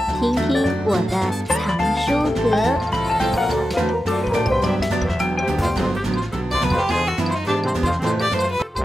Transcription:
Already playing: A5
0.07 D2 D3 F#3 A3 D4 F#4, brush sweep, snare
0.36 E2 D3 F#3 A3 D4 F#4 E5, snare, hi-hat pedal
0.53 F#3 A3 D4 F#4 A4 D5
0.64 F#2 D3 F#3 A3 D4 F#4 D5, brush sweep, snare
0.91 A2 D3 F#3 A3 D4 F#4, snare, hi-hat pedal
1.11 snare
1.21 G2 G3 B3 D4 A4, brush sweep, snare
1.50 D#2 G3 B3 D4 A4 D5 B5, snare, hi-hat pedal
1.68 D5 B5, snare
1.79 D2 G3 B3 D4 A4 F5 A5, brush sweep, snare
1.97 F5 A5
2.06 B1 G3 B3 D4 A4 G5, snare, hi-hat pedal
2.24 A3 C4 E4 G4 A4, snare
2.35 A1 E3 G3 C4 E4 A4, brush sweep, snare
2.53 A5
2.63 E2 E3 G3 C4 E4 A4, snare, hi-hat pedal
2.81 snare
2.92 C2 E3 G3 C4 E4 A4 B5, brush sweep, snare
3.10 A5
3.19 B1 E3 G3 C4 E4 A4 G5, snare, hi-hat pedal
3.38 A3 C4 D4 F#4 A4 F#5, muted fretless electric bass stroke
3.48 D2 D3 A3 C4 F#4 A4, brush sweep, snare
3.77 E2 D3 A3 C4 F#4 A4 B4, snare, hi-hat pedal
4.05 F#2 D3 A3 C4 F#4 A4, brush sweep, snare
4.24 B4
4.33 A2 D3 A3 C4 F#4 A4 D5, snare, hi-hat pedal
4.51 G3 B3 D4 F#4 G4 B4
4.62 G2 D3 F#3 B3 D4 G4 D5, brush sweep, snare
4.80 E5, kick
4.90 F#2 D3 F#3 B3 D4 G4 D5, snare, hi-hat pedal
5.08 E5, kick, snare
5.19 E2 D3 F#3 B3 D4 G4 G5, brush sweep, snare
5.37 G5
5.47 D2 D3 F#3 B3 D4 G4, hi-hat pedal, high tom
5.64 G3 B3 D4 F#4 G4, high tom
5.75 G1 D3 F#3 B3 D4 G4, brush sweep, kick, snare, crash
6.04 A1 D3 F#3 B3 D4 G4, snare, hi-hat pedal
6.22 snare
6.33 B1 D3 F#3 B3 D4 G4, brush sweep, snare
6.51 D5
6.60 D2 D3 F#3 B3 D4 G4 B4, snare, hi-hat pedal
6.79 G4, muted fretless electric bass stroke, snare
6.88 E2 E3 B3 D4 G#4, brush sweep, snare
7.08 F#4
7.17 F#2 E3 B3 D4 E4 G#4, snare, hi-hat pedal
7.35 D#4, snare
7.45 G#2 E3 B3 D4 G#4, brush sweep, snare
7.74 E2 E3 B3 D4 G#4, snare, hi-hat pedal
7.92 snare
8.02 A2 E3 A3 C4 E4 B4, brush sweep, snare
8.22 D5
8.31 F#2 E3 A3 C4 E4 B4 C5, snare, hi-hat pedal
8.51 B4

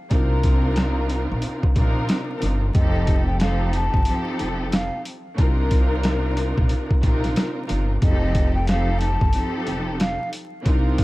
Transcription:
0.09 C2 C3 C4 D4 D#4 F4 A#4, kick, closed hi-hat
0.43 kick, closed hi-hat
0.76 snare, closed hi-hat
1.09 closed hi-hat
1.32 A#1
1.42 closed hi-hat
1.63 kick
1.75 A#1 C3 C4 D4 D#4 F4 A#4, kick, closed hi-hat
2.09 snare, closed hi-hat
2.39 C3 C4 D4 D#4 F4 A#4, closed hi-hat
2.43 G1
2.73 F1 F3 C4 D#4 G4 A4 D#5, kick, closed hi-hat
3.07 kick, closed hi-hat
3.26 G5
3.40 F3 C4 D#4 G4 A4 F5, snare, closed hi-hat
3.73 A5, closed hi-hat
3.94 G1, kick
4.05 F3 C4 D#4 G4 A4, closed hi-hat
4.39 F1, closed hi-hat
4.72 F5, snare, closed hi-hat
5.05 closed hi-hat
5.36 C2 C3 C4 D4 D#4 F4 A#4, kick, closed hi-hat
5.71 kick, closed hi-hat
6.03 snare, closed hi-hat
6.37 closed hi-hat
6.58 A#1, kick
6.69 closed hi-hat
6.91 kick
7.02 A#1 C3 C4 D4 D#4 F4 A#4, kick, closed hi-hat
7.24 snare, closed hi-hat
7.36 snare, closed hi-hat
7.66 C3 C4 D4 D#4 F4 A#4, closed hi-hat
7.70 G1
8.01 F1 F3 C4 D#4 G4 A4 D#5, kick, closed hi-hat
8.35 kick, closed hi-hat
8.55 G5
8.67 F3 C4 D#4 G4 A4 F5, snare, closed hi-hat
9.01 A5, closed hi-hat
9.21 G1, kick
9.33 F3 C4 D#4 G4 A4, closed hi-hat
9.67 F1, closed hi-hat
10.00 F5, snare, closed hi-hat
10.33 closed hi-hat
10.64 C2 C3 C4 D4 D#4 F4 A#4, kick, closed hi-hat
10.98 kick, closed hi-hat

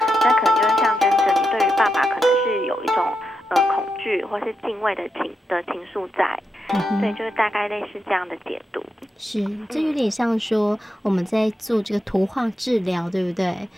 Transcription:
0.00 A4
0.08 A4
0.14 A4
0.21 A4
0.30 A4
0.46 A4
0.56 A4
0.63 A4
0.69 A4
0.78 A4
0.85 A4
1.01 G4
1.11 G4
1.18 G4
1.29 G4
1.36 G4
1.44 G4
1.60 G4
1.69 G4
1.77 G4
1.86 G4
1.94 G4
2.03 G4
2.22 B4
2.88 A4
3.56 G4
6.69 G3
6.75 D4
6.80 G4

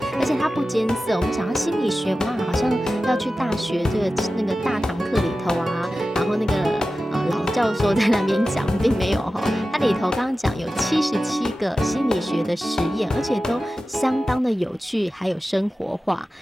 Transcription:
Already playing: B2
0.02 C#5
0.06 cajon slap
0.13 F#3 B3 D4 F#4 B4
0.18 F#3 B3 D4 F#4
0.22 B2 F#3 B3 D4 F#4 A4, cajon slap
0.40 B3 D4 F#4 C#5
0.55 B2 F#3 B3 D4 F#4 D5
0.73 B3 D4 F#4 C#5
0.89 B2 B4, muted nylon-string guitar stroke, cajon slap
1.06 C#3 A4, cajon slap
1.22 D3 A3 D4 F#4, cajon bass, cajon slap
1.40 D4
1.55 D3 F#3 A3 D4 F#4, cajon slap
1.72 G#4
1.88 A4, muted nylon-string guitar stroke
2.05 A3 D4 F#4
2.20 C#3 F#4, cajon slap
2.37 D3 A3 D4 F#4 A4
2.54 E2 B2 E3 G#3 B3 E4 G#4, cajon bass, cajon slap
2.71 A4
2.86 E3 G#3 B3 E4 B4, cajon slap
3.04 C5
3.20 B4, muted nylon-string guitar stroke
3.37 E3 G#3 B3 E4
3.52 cajon slap
3.69 E3 G#3 B3 E4, cajon slap
3.85 F#2 C#3 F#3 A3 C#4 F#4, cajon bass
4.02 cajon slap
4.17 F#3 A3 C#4 F#4, cajon slap
4.50 A4, muted nylon-string guitar stroke
4.59 C#3 F#3 A3 C#4 F#4 G#4
4.64 C#3 F#3 A3 C#4 F#4
4.68 F#2 C#3 F#3 A3 C#4 F#4
4.73 A4
4.84 F#3 A3 C#4 F#4 B4, cajon bass, cajon slap
5.00 F#3 A3 C#4 F#4 C#5
5.15 B2 F#3 B3 D4 F#4 D5, cajon bass
5.49 B3 D4 F#4, cajon slap
5.66 C#5
5.83 F#3 B3 B4, muted nylon-string guitar stroke
5.87 F#3 B3 D4 F#4
5.91 F#3 D4 F#4
5.96 B3 D4 F#4 A4
6.00 B2 F#3 B3 D4 F#4
6.16 F#3 B3 D4 F#4 G#4, cajon slap
6.33 B3 D4 F#4 B4
6.48 D3 A3 D4 F#4 A4, cajon bass
6.65 A3 D4 F#4 G#4
6.81 F#3 F#4, muted nylon-string guitar stroke, cajon slap
6.98 A3 D4 E4 F#4
7.14 D3 A3 D4 F#4
7.30 A3 D4 F#4 G#4
7.47 A4, muted nylon-string guitar stroke, cajon slap
7.62 A3 D4 F#4 A#4
7.79 E2 B2 E3 G#3 B3 E4 G#4, cajon bass
7.96 E3 G#3 B3 E4 A4
8.13 D3 B4, muted nylon-string guitar stroke, cajon slap
8.28 E3 G#3 B3 E4 C5
8.45 F#2 C#3 F#3 A3 C#4 F#4 C#5, cajon slap
8.57 cajon slap
8.63 F#3 A3 C#4 F#4
8.68 cajon bass
8.79 A3, muted nylon-string guitar stroke, cajon bass
8.90 cajon bass
8.95 F#3 A3 C#4 F#4
9.01 cajon bass
9.12 muted nylon-string guitar stroke, cajon bass, cajon slap
9.37 C#3 F#3 A3 C#4 F#4
9.41 C#3 F#3 A3 C#4 F#4
9.45 F#2 C#3 F#3 A3 C#4 F#4, cajon slap
9.62 F#3 A3 C#4 F#4
9.79 F#2 C#3 F#3 A3 C#4 F#4
9.96 F#3 A3 C#4 F#4
10.12 muted nylon-string guitar stroke, cajon slap
10.29 cajon slap
10.45 muted nylon-string guitar stroke, cajon bass
10.62 F#3, cajon slap
10.67 B3 D4 F#4
10.71 F#3 B3 D4 F#4
10.75 F#3 B3 D4 F#4, cajon slap
10.80 B2 F#3 B3 D4 F#4
10.96 B3 D4 F#4
11.13 B2 F#3 B3 D4 F#4
11.29 B3 D4 F#4
11.45 muted nylon-string guitar stroke, cajon slap
11.62 cajon slap
11.77 D3 F#3 A3 D4 F#4, cajon bass
11.95 A3 D4 F#4
12.11 F#3 A3 D4 F#4, cajon slap
12.28 A3 D4 F#4
12.45 muted nylon-string guitar stroke
12.61 A3 D4 F#4
12.78 A3 D4 F#4, cajon bass, cajon slap
13.10 E3 B3 E4 G#4, cajon bass
13.27 B3 E4 G#4, cajon slap
13.44 E3 B3 E4 G#4, cajon slap
13.60 B3 E4 G#4
13.77 muted nylon-string guitar stroke, cajon slap
13.93 B3 E4 G#4, cajon slap
14.10 B3 E4 G#4
14.28 cajon bass

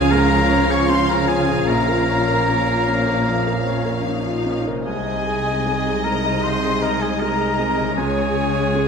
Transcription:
Already playing: C#2 C#3 F3 C#4 F4 G#4 C#5 F5 G#5
0.11 G#2 A#4 A#5
0.31 G#4
0.49 C#5
0.69 G#4 C#5 C#6
0.89 C#4 C5 C6
1.09 F4 A#4 A#5
1.28 C#4 G#4 G#5
1.48 A#2 G#4
1.54 C#4
1.59 F4
1.63 A#4
1.68 A#1 A#2 A#4 A#5
1.88 A#4
2.09 C#5
2.28 A#4
2.48 A#3 C#4
2.67 F4
2.87 C#4
3.06 A#4
3.27 F2
3.47 A#4
3.67 C#4 C#5
3.85 A#4
4.06 C#4 D#4
4.26 F4
4.46 C#4
4.67 C3 A#4
4.73 G#3
4.77 G#4
4.82 C2 G#4 D#5
4.86 C2 C3 G#3 D#4 G#4 G#5
5.06 D#5
5.26 G#4
5.46 D#5
5.67 G#3
5.86 G#4
6.04 G#3 A#4 A#5
6.25 D#5
6.43 C2 C5 C6
6.64 G#4
6.82 A#4 D#5 A#5
7.01 G#4 G#5
7.19 G#3 A#4 A#5
7.40 G#4
7.59 G#3
7.78 C#3 D#5
7.83 G#3
7.88 G#4
7.93 C#2 C#5
7.97 C#2 C#3 C#4 G#4 C#5 G#5
8.18 C#5
8.37 G#4
8.56 C#5
8.75 G#3

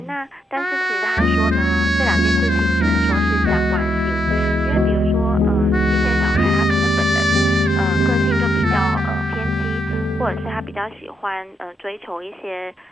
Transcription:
0.56 F#4
1.17 D#2 F#3 G#3 A#3 C#4 D#5
1.22 F4
1.52 C#5
2.14 D#2 F#3 G#3 A#3
2.18 C#4 F4
2.49 C5
2.79 D#2 F#3 G#3 A#3 C#4 A#4
2.83 D#4
3.13 G#4
3.43 C#2 D#3 G#3 B3 F#4 D#5
3.48 E3 F#4
3.78 E4
4.27 C#2 E3 G#3 B3 D#5
4.31 G#4
4.72 C#2 E3 G#3 B3
4.76 F#4 D#5
5.37 C#2 E3 G#3 B3
5.41 D#4 G#4
5.73 F#4
6.34 F2 D#3 G#3 A#3 D#5
6.38 C4 F4
6.45 G4
6.70 D5
7.31 F2 D#3 G#3 A#3 C4
7.36 G4
7.67 C5
7.95 F2 D#3 G#3 A#3
7.99 C4 G4
8.32 A#4
8.60 E2 D3 G3 A3 B3
8.64 F4 A4
8.71 F#5
8.97 G4
9.43 E2 D3 G3 A3 B3
9.48 G4
9.88 E2 D3 G3 A3 B3
9.93 A4
10.52 E2 D3 F#3 A3 B3
10.57 G3 C#4

